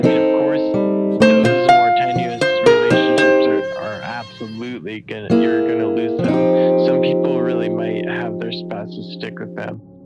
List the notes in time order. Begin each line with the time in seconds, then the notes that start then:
0.03 F3 C4 D#4 A4
0.74 G3
1.20 A3 C5
1.43 A#2 F4 C5
1.69 F5
2.16 F3
2.41 C5
2.66 G#4 A#4
2.90 F3 C4 D#4 G4 C5
3.18 C5
5.30 F#3 A#3 E4 G#4
6.19 F3
6.24 C4
6.28 D#4
6.34 G4